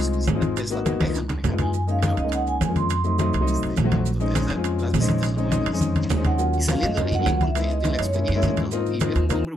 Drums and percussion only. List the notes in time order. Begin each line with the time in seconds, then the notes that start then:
0.13 high conga, maracas
0.27 high conga, high timbale, low timbale, maracas
0.42 high conga, high timbale, maracas
0.56 high conga, high timbale, maracas
0.71 high conga, maracas
0.86 high conga, high timbale, low timbale, maracas
1.00 high conga, high timbale, maracas
1.15 maracas
1.29 low conga, high timbale, maracas
1.44 low conga, high timbale, low timbale, maracas
1.59 low conga, high timbale, maracas
1.74 high conga, maracas
1.88 high conga, maracas
2.02 high conga, high timbale, low timbale, maracas
2.17 high conga, high timbale, maracas
2.32 high conga, high timbale, maracas
2.47 high conga, maracas
2.61 high conga, high timbale, low timbale, maracas
2.76 high conga, high timbale, maracas
2.90 high conga, high timbale, maracas
3.04 high conga, maracas
3.19 high conga, high timbale, low timbale, maracas
3.33 high conga, high timbale, maracas
3.48 high conga, maracas
3.63 high conga, high timbale, maracas
3.77 high conga, high timbale, low timbale, maracas
3.91 high conga, high timbale, maracas
4.06 high conga, maracas
4.20 high conga, maracas
4.35 high conga, high timbale, low timbale, maracas
4.50 high conga, high timbale, maracas
4.64 high conga, high timbale, maracas
4.79 high conga, maracas
4.94 high conga, high timbale, low timbale, maracas
5.08 high conga, high timbale, maracas
5.23 high conga, high timbale, maracas
5.37 high conga, maracas
5.52 high conga, high timbale, low timbale, maracas
5.66 high conga, high timbale, maracas
5.81 high conga, maracas
5.96 high conga, high timbale, maracas
6.10 low conga, high timbale, low timbale, maracas
6.24 low conga, high timbale, maracas
6.39 high conga, maracas
6.53 high conga, maracas
6.68 high conga, high timbale, low timbale, maracas
6.83 high conga, high timbale, maracas
6.97 high conga, low conga, high timbale, maracas
7.12 high conga, low conga, maracas
7.26 high conga, high timbale, low timbale, maracas
7.41 high conga, high timbale, maracas
7.55 high conga, high timbale, maracas
7.70 high conga, maracas
7.84 high conga, high timbale, low timbale, maracas
7.99 high conga, high timbale, maracas
8.13 high conga, maracas
8.27 high conga, high timbale, maracas
8.42 high conga, high timbale, low timbale, maracas
8.57 high conga, high timbale, maracas
8.71 high conga, maracas
8.86 high conga, maracas
9.00 high conga, high timbale, low timbale, maracas
9.15 high conga, high timbale, maracas
9.30 high conga, low conga, high timbale, maracas